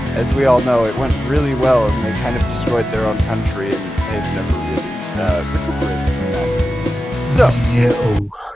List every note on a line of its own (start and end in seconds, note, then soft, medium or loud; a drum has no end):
0.00 0.82 E3 medium
0.00 1.07 E5 medium
0.05 0.18 E1 loud
0.05 1.10 E2 medium
0.05 0.58 E3 medium
0.05 0.58 G#3 loud
0.05 0.59 B3 loud
0.05 0.60 E4 loud
0.05 1.10 D#5 medium
0.05 1.10 G#5 medium
0.05 ride loud
0.19 0.30 E1 medium
0.31 0.56 D#2 loud
0.31 1.10 G#4 medium
0.31 kick medium
0.31 ride medium
0.31 tambourine medium
0.47 tambourine soft
0.58 1.10 E3 medium
0.58 0.86 G#3 medium
0.58 0.85 B3 medium
0.58 0.84 E4 medium
0.58 snare loud
0.58 ride loud
0.58 tambourine medium
0.73 tambourine soft
0.83 1.10 D#3 medium
0.83 1.10 B3 medium
0.83 1.13 E4 medium
0.83 ride medium
0.83 tambourine medium
0.88 1.10 G#3 medium
0.97 1.09 B1 medium
0.97 tambourine soft
1.09 1.98 C#2 loud
1.09 1.61 C#3 medium
1.09 1.37 G#3 loud
1.09 1.37 C#4 loud
1.09 1.36 E4 loud
1.09 2.14 C#5 medium
1.09 7.33 E5 medium
1.09 2.14 B5 medium
1.09 kick loud
1.09 crash loud
1.24 tambourine medium
1.36 1.62 G#3 medium
1.36 1.63 C#4 medium
1.36 1.65 E4 medium
1.36 kick medium
1.36 snare soft
1.36 ride medium
1.36 tambourine medium
1.62 2.14 C#3 medium
1.62 1.91 G#3 medium
1.62 2.15 B3 medium
1.62 1.89 C#4 medium
1.62 1.89 E4 medium
1.62 snare loud
1.62 ride loud
1.62 tambourine medium
1.89 2.15 G#3 medium
1.89 2.14 C#4 medium
1.89 2.17 E4 medium
1.89 2.01 B5 loud
1.89 kick medium
1.89 ride medium
2.02 2.14 F#2 medium
2.02 2.15 G#5 medium
2.14 2.28 B1 loud
2.14 2.93 B2 loud
2.14 2.66 E3 medium
2.14 2.66 F#3 loud
2.14 2.67 B3 loud
2.14 2.68 E4 loud
2.14 3.20 B4 medium
2.14 2.28 B5 medium
2.14 ride loud
2.18 3.20 F#5 medium
2.29 2.65 G#1 medium
2.29 2.41 G#5 medium
2.39 3.19 F#4 medium
2.39 3.43 E5 loud
2.39 kick medium
2.39 ride medium
2.39 tambourine medium
2.66 2.80 G#1 medium
2.66 3.20 E3 medium
2.66 2.93 F#3 medium
2.66 2.92 B3 medium
2.66 2.92 E4 medium
2.66 snare loud
2.66 ride loud
2.66 tambourine loud
2.81 tambourine soft
2.92 3.06 B1 medium
2.92 5.01 E3 medium
2.92 3.19 F#3 medium
2.92 3.18 B3 medium
2.92 3.21 E4 medium
2.92 ride medium
3.19 3.44 A1 medium
3.19 3.72 A2 medium
3.19 3.70 E3 medium
3.19 3.46 A3 loud
3.19 3.45 C4 loud
3.19 3.44 E4 medium
3.19 4.23 C5 medium
3.19 4.24 A5 medium
3.19 kick loud
3.19 ride loud
3.34 tambourine medium
3.45 3.70 A3 medium
3.45 3.71 C4 medium
3.45 3.72 E4 medium
3.45 kick medium
3.45 snare soft
3.45 ride medium
3.45 tambourine medium
3.70 4.23 E3 medium
3.70 3.99 A3 medium
3.70 3.97 C4 medium
3.70 3.98 E4 medium
3.70 snare loud
3.70 ride medium
3.70 tambourine medium
3.98 4.24 A3 medium
3.98 4.23 C4 medium
3.98 4.26 E4 medium
3.98 4.12 B5 medium
3.98 kick medium
3.98 ride medium
4.11 4.23 F1 medium
4.11 5.14 G#5 loud
4.23 4.37 E1 loud
4.23 5.29 E2 medium
4.23 4.74 E3 medium
4.23 4.75 G#3 loud
4.23 4.75 B3 loud
4.23 4.77 E4 loud
4.23 5.28 D#5 medium
4.23 5.28 G#5 medium
4.23 ride loud
4.37 4.49 E1 medium
4.49 4.75 D#2 loud
4.49 5.28 G#4 medium
4.49 kick medium
4.49 ride medium
4.49 tambourine medium
4.75 5.27 E3 medium
4.75 5.03 G#3 medium
4.75 5.02 B3 medium
4.75 5.01 E4 medium
4.75 snare loud
4.75 ride loud
4.75 tambourine loud
4.91 tambourine soft
5.01 5.29 D#3 medium
5.01 5.27 G#3 medium
5.01 5.27 B3 medium
5.01 5.30 E4 medium
5.01 ride medium
5.01 tambourine medium
5.15 5.28 G#2 loud
5.15 5.29 F#5 loud
5.28 6.16 C#2 loud
5.28 5.79 C#3 medium
5.28 5.56 G#3 loud
5.28 5.55 C#4 loud
5.28 5.55 E4 loud
5.28 5.42 E5 loud
5.28 6.34 B5 medium
5.28 kick loud
5.28 ride loud
5.32 6.34 C#5 medium
5.44 5.69 E5 medium
5.44 tambourine medium
5.55 5.80 G#3 medium
5.55 5.81 C#4 medium
5.55 5.83 E4 medium
5.55 kick medium
5.55 snare soft
5.55 ride medium
5.70 6.07 F#5 loud
5.80 6.32 C#3 medium
5.80 6.08 G#3 medium
5.80 6.33 B3 medium
5.80 6.07 C#4 medium
5.80 6.06 E4 medium
5.80 snare loud
5.80 ride loud
5.80 tambourine loud
6.07 6.33 G#3 medium
6.07 6.32 C#4 medium
6.07 6.36 E4 medium
6.07 7.60 B4 loud
6.07 kick medium
6.07 ride medium
6.20 6.33 F#2 medium
6.33 6.46 B1 loud
6.33 7.12 B2 medium
6.33 6.85 E3 medium
6.33 6.85 F#3 loud
6.33 6.87 B3 loud
6.33 6.88 E4 loud
6.33 7.38 B4 medium
6.33 7.38 F#5 medium
6.33 ride loud
6.47 6.84 G#1 medium
6.58 7.38 F#4 medium
6.58 kick medium
6.58 ride medium
6.58 tambourine medium
6.85 6.98 G#1 medium
6.85 7.38 E3 medium
6.85 7.14 F#3 medium
6.85 7.12 B3 medium
6.85 7.12 E4 medium
6.85 snare loud
6.85 ride loud
6.85 tambourine medium
7.00 tambourine soft
7.11 7.24 B1 medium
7.11 8.19 E3 medium
7.11 7.38 F#3 medium
7.11 7.37 B3 medium
7.11 7.40 E4 medium
7.11 ride medium
7.11 tambourine medium
7.37 7.63 A1 loud
7.37 7.90 A2 medium
7.37 7.89 E3 medium
7.37 7.66 A3 loud
7.37 7.65 C4 loud
7.37 7.63 E4 loud
7.37 8.19 C5 medium
7.37 8.19 A5 medium
7.37 8.19 E6 medium
7.37 kick loud
7.37 ride loud
7.52 tambourine medium
7.64 7.90 A3 medium
7.64 7.91 C4 medium
7.64 7.92 E4 medium
7.64 kick medium
7.64 snare soft
7.64 ride medium
7.64 tambourine medium
7.78 tambourine soft
7.90 8.19 E3 medium
7.90 8.17 A3 medium
7.90 8.16 C4 medium
7.90 8.15 E4 medium
7.90 8.17 G#5 loud
7.90 snare loud
7.90 ride loud
7.90 tambourine loud
8.03 tambourine soft